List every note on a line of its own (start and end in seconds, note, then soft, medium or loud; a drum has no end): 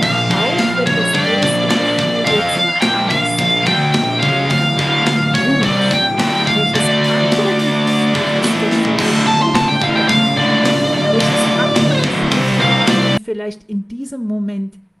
0.02 0.29 A#1 medium
0.02 0.25 A#2 medium
0.02 0.25 F3 medium
0.02 0.83 F5 loud
0.02 kick loud
0.02 open hi-hat medium
0.02 crash loud
0.30 0.57 A#1 loud
0.30 0.57 A#2 medium
0.30 0.58 F3 medium
0.30 0.58 A#3 loud
0.30 kick loud
0.30 open hi-hat medium
0.58 0.85 A#1 medium
0.58 0.81 A#2 medium
0.58 0.81 F3 medium
0.58 snare medium
0.58 open hi-hat medium
0.86 1.13 A#1 medium
0.86 1.09 A#2 medium
0.86 1.09 F3 medium
0.86 1.14 C#5 medium
0.86 kick loud
0.86 open hi-hat medium
1.13 1.41 G2 loud
1.13 1.41 G3 loud
1.13 1.41 D4 loud
1.13 1.42 G4 loud
1.13 1.68 D5 medium
1.13 kick medium
1.13 open hi-hat medium
1.42 1.69 A#1 medium
1.42 1.65 A#2 medium
1.42 1.65 F3 medium
1.42 kick medium
1.42 open hi-hat medium
1.69 1.97 A#1 loud
1.69 1.97 A#2 medium
1.69 1.98 F3 loud
1.69 1.98 A#3 loud
1.69 2.28 D5 medium
1.69 snare loud
1.69 open hi-hat medium
1.98 2.25 A#1 medium
1.98 2.21 A#2 medium
1.98 2.22 F3 medium
1.98 kick medium
1.98 open hi-hat medium
2.24 2.53 F2 loud
2.24 2.54 F3 loud
2.24 2.54 C4 loud
2.24 2.55 F4 loud
2.24 2.81 F5 medium
2.24 kick loud
2.24 open hi-hat medium
2.55 muted picked electric bass stroke soft
2.55 muted distorted electric guitar stroke medium
2.55 open hi-hat soft
2.81 3.09 A#1 loud
2.81 3.10 A#2 medium
2.81 3.10 F3 medium
2.81 3.11 A#3 loud
2.81 3.08 G5 loud
2.81 snare loud
2.81 open hi-hat medium
3.09 3.37 A#1 medium
3.09 3.34 A#2 medium
3.09 3.34 F3 medium
3.09 3.66 F5 medium
3.09 kick medium
3.09 open hi-hat medium
3.38 3.65 A#1 medium
3.38 3.62 A#2 medium
3.38 3.62 F3 medium
3.38 kick medium
3.38 open hi-hat medium
3.66 3.93 D2 medium
3.66 3.94 D3 loud
3.66 3.94 A3 loud
3.66 3.95 D4 loud
3.66 4.19 G5 loud
3.66 kick loud
3.66 open hi-hat medium
3.94 4.21 A#1 loud
3.94 4.17 A#2 medium
3.94 4.17 F3 medium
3.94 snare loud
3.94 open hi-hat medium
4.20 4.49 C#2 loud
4.20 4.49 C#3 medium
4.20 4.50 G#3 medium
4.20 4.50 C#4 medium
4.20 4.49 F5 medium
4.20 kick medium
4.20 open hi-hat medium
4.48 4.77 D1 medium
4.48 4.72 D2 medium
4.48 4.72 A2 medium
4.48 5.37 F5 medium
4.48 kick loud
4.48 open hi-hat medium
4.77 5.05 D1 medium
4.77 5.04 D2 loud
4.77 5.04 A2 loud
4.77 5.05 D3 medium
4.77 kick loud
4.77 open hi-hat medium
5.05 5.33 D1 medium
5.05 5.28 D2 medium
5.05 5.29 A2 medium
5.05 snare medium
5.05 open hi-hat medium
5.34 5.61 D1 medium
5.34 5.57 D2 medium
5.34 5.57 A2 medium
5.34 5.60 C#5 medium
5.34 kick loud
5.34 open hi-hat medium
5.61 5.89 C2 medium
5.61 5.89 C3 medium
5.61 5.89 G3 loud
5.61 5.90 C4 loud
5.61 5.92 D5 loud
5.61 kick medium
5.61 open hi-hat medium
5.90 6.17 D1 medium
5.90 6.13 D2 medium
5.90 6.13 A2 medium
5.90 6.44 G5 medium
5.90 kick medium
5.90 open hi-hat medium
6.18 6.44 D1 loud
6.18 6.45 D2 medium
6.18 6.45 A2 loud
6.18 6.46 D3 medium
6.18 snare loud
6.18 open hi-hat medium
6.46 6.73 D1 medium
6.46 6.69 D2 medium
6.46 6.69 A2 medium
6.46 6.76 F5 medium
6.46 kick medium
6.46 open hi-hat medium
6.74 8.11 D2 loud
6.74 8.13 D3 loud
6.74 8.13 A3 loud
6.74 8.14 D4 loud
6.74 8.38 D5 medium
6.74 kick loud
6.74 open hi-hat medium
7.04 open hi-hat medium
7.32 snare medium
7.32 open hi-hat medium
7.59 open hi-hat medium
7.87 open hi-hat medium
8.13 8.41 D1 medium
8.13 8.41 D2 loud
8.13 8.40 A2 loud
8.13 8.41 D3 loud
8.13 kick loud
8.13 open hi-hat medium
8.41 8.94 A1 loud
8.41 8.96 A2 loud
8.41 8.96 E3 loud
8.41 8.97 A3 loud
8.41 snare medium
8.41 open hi-hat medium
8.71 snare medium
8.85 floor tom medium
8.96 9.19 D1 medium
8.96 9.23 D2 loud
8.96 9.24 A2 loud
8.96 9.24 D3 loud
8.96 12.29 A3 medium
8.96 12.29 D4 medium
8.96 12.30 E4 medium
8.96 12.29 F4 medium
8.96 kick loud
8.96 crash loud
9.24 9.47 D1 loud
9.24 9.50 D2 medium
9.24 9.51 A2 medium
9.24 9.40 A5 medium
9.42 9.55 C6 medium
9.54 9.75 C#2 medium
9.54 9.79 D2 medium
9.54 9.79 A2 medium
9.54 9.68 A5 medium
9.54 snare loud
9.54 open hi-hat medium
9.68 9.83 G5 medium
9.82 10.02 A1 medium
9.82 10.08 D2 medium
9.82 10.08 A2 medium
9.82 10.08 D3 loud
9.82 9.96 F5 medium
9.82 kick medium
9.96 10.08 G5 loud
10.08 10.51 C#2 loud
10.08 10.34 D2 loud
10.08 10.34 A2 medium
10.08 10.36 F5 medium
10.08 kick loud
10.08 open hi-hat medium
10.36 10.62 D2 medium
10.36 10.63 A2 loud
10.36 10.63 D3 loud
10.36 12.00 D5 medium
10.63 10.85 C#2 loud
10.63 10.89 D2 medium
10.63 10.90 A2 medium
10.63 snare loud
10.63 open hi-hat medium
10.92 11.13 D1 loud
10.92 11.17 D2 medium
10.92 11.18 A2 medium
11.19 11.42 D1 medium
11.19 11.46 D2 loud
11.19 11.46 A2 loud
11.19 11.47 D3 loud
11.19 kick loud
11.19 open hi-hat medium
11.48 11.69 D1 medium
11.48 11.74 D2 medium
11.48 11.74 A2 medium
11.75 11.97 D1 medium
11.75 12.01 D2 medium
11.75 12.01 A2 medium
11.75 snare medium
11.75 open hi-hat medium
12.03 12.25 D1 medium
12.03 12.30 D2 medium
12.03 12.30 A2 loud
12.03 12.31 D3 medium
12.03 kick medium
12.31 12.53 C2 loud
12.31 12.56 C3 loud
12.31 12.85 C3 medium
12.31 13.18 G3 medium
12.31 12.56 G3 loud
12.31 12.57 C4 loud
12.31 13.18 D4 medium
12.31 13.18 C5 medium
12.31 kick loud
12.31 open hi-hat medium
12.57 12.81 C2 loud
12.57 12.83 C3 loud
12.57 12.84 G3 loud
12.57 12.84 C4 loud
12.61 12.88 F5 loud
12.84 13.12 C3 medium
12.84 13.18 C3 medium
12.84 13.13 G3 loud
12.84 13.13 C4 loud
12.84 snare loud
12.84 open hi-hat medium
12.89 13.18 C2 loud
12.89 13.16 D5 medium
13.14 13.18 C3 medium
13.14 13.18 G3 medium